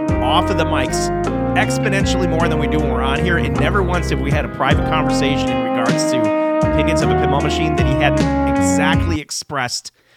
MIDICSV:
0, 0, Header, 1, 6, 480
1, 0, Start_track
1, 0, Tempo, 769231
1, 60, Time_signature, 6, 3, 24, 8
1, 5716, End_track
2, 0, Start_track
2, 0, Title_t, "Trombone"
2, 0, Program_c, 0, 57
2, 0, Note_on_c, 0, 63, 92
2, 555, Note_off_c, 0, 63, 0
2, 561, Note_on_c, 0, 65, 78
2, 798, Note_on_c, 0, 60, 82
2, 808, Note_off_c, 0, 65, 0
2, 1029, Note_off_c, 0, 60, 0
2, 1036, Note_on_c, 0, 60, 72
2, 1251, Note_off_c, 0, 60, 0
2, 1271, Note_on_c, 0, 60, 77
2, 1510, Note_on_c, 0, 58, 73
2, 1519, Note_off_c, 0, 60, 0
2, 2465, Note_off_c, 0, 58, 0
2, 2957, Note_on_c, 0, 60, 87
2, 3678, Note_on_c, 0, 63, 94
2, 3688, Note_off_c, 0, 60, 0
2, 4397, Note_on_c, 0, 66, 99
2, 4407, Note_off_c, 0, 63, 0
2, 4585, Note_off_c, 0, 66, 0
2, 4594, Note_on_c, 0, 64, 66
2, 4648, Note_on_c, 0, 65, 85
2, 4657, Note_off_c, 0, 64, 0
2, 4887, Note_on_c, 0, 63, 87
2, 4897, Note_off_c, 0, 65, 0
2, 5124, Note_on_c, 0, 61, 103
2, 5133, Note_off_c, 0, 63, 0
2, 5652, Note_off_c, 0, 61, 0
2, 5716, End_track
3, 0, Start_track
3, 0, Title_t, "Grand piano"
3, 0, Program_c, 1, 0
3, 0, Control_c, 1, 64, 127
3, 0, Note_on_c, 1, 52, 58
3, 0, Note_on_c, 1, 56, 50
3, 0, Note_on_c, 1, 59, 49
3, 0, Note_on_c, 1, 61, 53
3, 0, Note_on_c, 1, 63, 60
3, 51, Note_on_c, 1, 53, 60
3, 56, Note_off_c, 1, 56, 0
3, 56, Note_on_c, 1, 56, 51
3, 63, Note_on_c, 1, 60, 55
3, 65, Note_off_c, 1, 61, 0
3, 68, Control_c, 1, 64, 0
3, 70, Note_off_c, 1, 63, 0
3, 70, Note_on_c, 1, 63, 55
3, 74, Note_off_c, 1, 52, 0
3, 74, Note_off_c, 1, 59, 0
3, 76, Note_on_c, 1, 67, 65
3, 193, Control_c, 1, 64, 127
3, 766, Note_off_c, 1, 56, 0
3, 768, Note_on_c, 1, 49, 54
3, 775, Note_on_c, 1, 56, 51
3, 776, Note_off_c, 1, 53, 0
3, 781, Note_off_c, 1, 60, 0
3, 781, Note_on_c, 1, 58, 54
3, 785, Note_off_c, 1, 63, 0
3, 786, Note_on_c, 1, 72, 55
3, 787, Control_c, 1, 64, 0
3, 788, Note_off_c, 1, 67, 0
3, 794, Note_on_c, 1, 65, 62
3, 893, Control_c, 1, 64, 127
3, 1490, Note_on_c, 1, 48, 59
3, 1492, Note_off_c, 1, 58, 0
3, 1494, Note_off_c, 1, 49, 0
3, 1494, Note_on_c, 1, 55, 55
3, 1497, Note_off_c, 1, 56, 0
3, 1502, Note_on_c, 1, 58, 57
3, 1503, Note_off_c, 1, 72, 0
3, 1507, Note_off_c, 1, 65, 0
3, 1508, Control_c, 1, 64, 0
3, 1508, Note_on_c, 1, 60, 53
3, 1516, Note_on_c, 1, 62, 69
3, 1636, Control_c, 1, 64, 127
3, 2205, Note_on_c, 1, 52, 66
3, 2210, Note_off_c, 1, 58, 0
3, 2213, Note_on_c, 1, 56, 64
3, 2215, Note_off_c, 1, 48, 0
3, 2216, Note_off_c, 1, 60, 0
3, 2217, Note_off_c, 1, 55, 0
3, 2219, Note_on_c, 1, 58, 62
3, 2226, Control_c, 1, 64, 0
3, 2226, Note_on_c, 1, 60, 58
3, 2228, Note_off_c, 1, 62, 0
3, 2233, Note_on_c, 1, 67, 72
3, 2338, Control_c, 1, 64, 127
3, 2912, Note_on_c, 1, 63, 67
3, 2914, Note_off_c, 1, 56, 0
3, 2923, Note_on_c, 1, 56, 62
3, 2929, Note_off_c, 1, 58, 0
3, 2932, Note_off_c, 1, 52, 0
3, 2938, Note_on_c, 1, 58, 62
3, 2942, Note_off_c, 1, 60, 0
3, 2946, Note_off_c, 1, 67, 0
3, 2947, Control_c, 1, 64, 0
3, 2951, Note_on_c, 1, 60, 60
3, 2964, Note_on_c, 1, 66, 57
3, 2993, Note_off_c, 1, 66, 0
3, 3005, Note_on_c, 1, 79, 76
3, 3046, Control_c, 1, 64, 127
3, 4341, Note_off_c, 1, 63, 0
3, 4347, Note_off_c, 1, 56, 0
3, 4354, Note_off_c, 1, 58, 0
3, 4356, Note_on_c, 1, 54, 64
3, 4360, Note_off_c, 1, 60, 0
3, 4367, Note_on_c, 1, 56, 62
3, 4381, Note_on_c, 1, 58, 62
3, 4387, Note_off_c, 1, 79, 0
3, 4387, Control_c, 1, 64, 0
3, 4393, Note_on_c, 1, 61, 63
3, 4407, Note_on_c, 1, 77, 78
3, 4513, Control_c, 1, 64, 127
3, 5716, Note_off_c, 1, 54, 0
3, 5716, Note_off_c, 1, 56, 0
3, 5716, Note_off_c, 1, 58, 0
3, 5716, Note_off_c, 1, 61, 0
3, 5716, Note_off_c, 1, 77, 0
3, 5716, End_track
4, 0, Start_track
4, 0, Title_t, "Clean electric guitar"
4, 0, Program_c, 2, 27
4, 0, Note_on_c, 2, 52, 52
4, 64, Note_on_c, 2, 53, 69
4, 69, Note_on_c, 2, 67, 60
4, 110, Note_off_c, 2, 52, 0
4, 309, Note_on_c, 2, 56, 50
4, 551, Note_on_c, 2, 63, 55
4, 785, Note_off_c, 2, 56, 0
4, 794, Note_on_c, 2, 58, 66
4, 830, Note_off_c, 2, 53, 0
4, 832, Note_off_c, 2, 67, 0
4, 833, Note_off_c, 2, 63, 0
4, 1026, Note_on_c, 2, 70, 54
4, 1144, Note_off_c, 2, 70, 0
4, 1144, Note_on_c, 2, 72, 49
4, 1269, Note_on_c, 2, 61, 54
4, 1503, Note_on_c, 2, 48, 70
4, 1511, Note_on_c, 2, 62, 59
4, 1550, Note_off_c, 2, 72, 0
4, 1552, Note_off_c, 2, 61, 0
4, 1746, Note_off_c, 2, 58, 0
4, 1748, Note_on_c, 2, 51, 51
4, 1987, Note_on_c, 2, 58, 52
4, 2211, Note_off_c, 2, 48, 0
4, 2218, Note_on_c, 2, 48, 68
4, 2272, Note_off_c, 2, 51, 0
4, 2273, Note_off_c, 2, 62, 0
4, 2460, Note_on_c, 2, 64, 50
4, 2479, Note_off_c, 2, 58, 0
4, 2697, Note_on_c, 2, 56, 54
4, 2935, Note_off_c, 2, 56, 0
4, 2938, Note_on_c, 2, 53, 82
4, 2987, Note_off_c, 2, 48, 0
4, 2988, Note_off_c, 2, 64, 0
4, 3180, Note_on_c, 2, 63, 61
4, 3419, Note_on_c, 2, 68, 64
4, 3660, Note_on_c, 2, 58, 64
4, 3900, Note_off_c, 2, 63, 0
4, 3902, Note_on_c, 2, 63, 61
4, 4145, Note_off_c, 2, 58, 0
4, 4148, Note_on_c, 2, 58, 59
4, 4376, Note_off_c, 2, 53, 0
4, 4379, Note_on_c, 2, 51, 75
4, 4613, Note_off_c, 2, 63, 0
4, 4616, Note_on_c, 2, 61, 62
4, 4852, Note_off_c, 2, 68, 0
4, 4855, Note_on_c, 2, 66, 65
4, 5096, Note_off_c, 2, 58, 0
4, 5098, Note_on_c, 2, 56, 62
4, 5329, Note_off_c, 2, 61, 0
4, 5336, Note_on_c, 2, 61, 59
4, 5563, Note_off_c, 2, 56, 0
4, 5571, Note_on_c, 2, 56, 61
4, 5716, Note_off_c, 2, 51, 0
4, 5716, Note_off_c, 2, 56, 0
4, 5716, Note_off_c, 2, 61, 0
4, 5716, Note_off_c, 2, 66, 0
4, 5716, End_track
5, 0, Start_track
5, 0, Title_t, "Analog synth bass"
5, 0, Program_c, 3, 38
5, 62, Note_on_c, 3, 29, 99
5, 516, Note_off_c, 3, 29, 0
5, 552, Note_on_c, 3, 32, 90
5, 789, Note_on_c, 3, 34, 95
5, 799, Note_off_c, 3, 32, 0
5, 1032, Note_on_c, 3, 37, 72
5, 1041, Note_off_c, 3, 34, 0
5, 1242, Note_off_c, 3, 37, 0
5, 1260, Note_on_c, 3, 34, 86
5, 1512, Note_on_c, 3, 36, 91
5, 1521, Note_off_c, 3, 34, 0
5, 1961, Note_off_c, 3, 36, 0
5, 1992, Note_on_c, 3, 38, 83
5, 2203, Note_off_c, 3, 38, 0
5, 2232, Note_on_c, 3, 36, 99
5, 2681, Note_off_c, 3, 36, 0
5, 2944, Note_on_c, 3, 29, 102
5, 3397, Note_off_c, 3, 29, 0
5, 3436, Note_on_c, 3, 38, 50
5, 3480, Note_off_c, 3, 38, 0
5, 4142, Note_on_c, 3, 38, 101
5, 4357, Note_off_c, 3, 38, 0
5, 4391, Note_on_c, 3, 39, 101
5, 4841, Note_off_c, 3, 39, 0
5, 4868, Note_on_c, 3, 37, 93
5, 5319, Note_off_c, 3, 37, 0
5, 5356, Note_on_c, 3, 42, 92
5, 5584, Note_on_c, 3, 29, 101
5, 5593, Note_off_c, 3, 42, 0
5, 5716, Note_off_c, 3, 29, 0
5, 5716, End_track
6, 0, Start_track
6, 0, Title_t, "Drums"
6, 53, Note_on_c, 9, 42, 62
6, 56, Note_on_c, 9, 36, 102
6, 115, Note_off_c, 9, 42, 0
6, 118, Note_off_c, 9, 36, 0
6, 298, Note_on_c, 9, 42, 42
6, 360, Note_off_c, 9, 42, 0
6, 532, Note_on_c, 9, 42, 44
6, 594, Note_off_c, 9, 42, 0
6, 774, Note_on_c, 9, 42, 56
6, 792, Note_on_c, 9, 37, 97
6, 837, Note_off_c, 9, 42, 0
6, 854, Note_off_c, 9, 37, 0
6, 1015, Note_on_c, 9, 42, 43
6, 1078, Note_off_c, 9, 42, 0
6, 1247, Note_on_c, 9, 42, 46
6, 1254, Note_on_c, 9, 36, 79
6, 1309, Note_off_c, 9, 42, 0
6, 1316, Note_off_c, 9, 36, 0
6, 1496, Note_on_c, 9, 42, 60
6, 1559, Note_off_c, 9, 42, 0
6, 1741, Note_on_c, 9, 42, 42
6, 1803, Note_off_c, 9, 42, 0
6, 1972, Note_on_c, 9, 42, 44
6, 2034, Note_off_c, 9, 42, 0
6, 2219, Note_on_c, 9, 42, 53
6, 2236, Note_on_c, 9, 37, 98
6, 2281, Note_off_c, 9, 42, 0
6, 2299, Note_off_c, 9, 37, 0
6, 2458, Note_on_c, 9, 42, 43
6, 2521, Note_off_c, 9, 42, 0
6, 2689, Note_on_c, 9, 42, 43
6, 2696, Note_on_c, 9, 36, 80
6, 2751, Note_off_c, 9, 42, 0
6, 2758, Note_off_c, 9, 36, 0
6, 2939, Note_on_c, 9, 36, 117
6, 2939, Note_on_c, 9, 42, 67
6, 3001, Note_off_c, 9, 36, 0
6, 3001, Note_off_c, 9, 42, 0
6, 3180, Note_on_c, 9, 42, 50
6, 3242, Note_off_c, 9, 42, 0
6, 3413, Note_on_c, 9, 42, 51
6, 3476, Note_off_c, 9, 42, 0
6, 3656, Note_on_c, 9, 42, 60
6, 3673, Note_on_c, 9, 38, 106
6, 3718, Note_off_c, 9, 42, 0
6, 3736, Note_off_c, 9, 38, 0
6, 3896, Note_on_c, 9, 42, 48
6, 3958, Note_off_c, 9, 42, 0
6, 4128, Note_on_c, 9, 42, 49
6, 4136, Note_on_c, 9, 36, 89
6, 4190, Note_off_c, 9, 42, 0
6, 4198, Note_off_c, 9, 36, 0
6, 4377, Note_on_c, 9, 42, 68
6, 4440, Note_off_c, 9, 42, 0
6, 4620, Note_on_c, 9, 42, 51
6, 4682, Note_off_c, 9, 42, 0
6, 4853, Note_on_c, 9, 42, 55
6, 4861, Note_on_c, 9, 36, 101
6, 4916, Note_off_c, 9, 42, 0
6, 4923, Note_off_c, 9, 36, 0
6, 5100, Note_on_c, 9, 42, 63
6, 5118, Note_on_c, 9, 38, 117
6, 5163, Note_off_c, 9, 42, 0
6, 5181, Note_off_c, 9, 38, 0
6, 5343, Note_on_c, 9, 42, 48
6, 5406, Note_off_c, 9, 42, 0
6, 5573, Note_on_c, 9, 42, 46
6, 5578, Note_on_c, 9, 36, 90
6, 5636, Note_off_c, 9, 42, 0
6, 5640, Note_off_c, 9, 36, 0
6, 5716, End_track
0, 0, End_of_file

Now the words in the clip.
off of the mics exponentially more than we do when we're on here. And never once have we had a private conversation in regards to opinions of a pinball machine that he hadn't exactly expressed